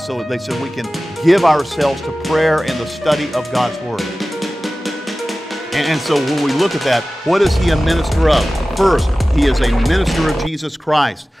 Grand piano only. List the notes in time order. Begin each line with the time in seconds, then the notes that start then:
Already playing: D#5
0.19 D#5
0.51 A#4
0.84 G#4
1.16 A#4
1.38 A#4
1.71 G#4
2.03 A#4
2.36 D5
2.68 D#5
3.01 D5
3.33 D#5
3.67 D5
3.99 B4
4.32 A#4
4.64 B4
4.86 B4
5.19 A#4
5.51 B4
5.72 B4
6.06 A#4
6.16 B4
6.49 A#4
6.59 B4
6.81 B4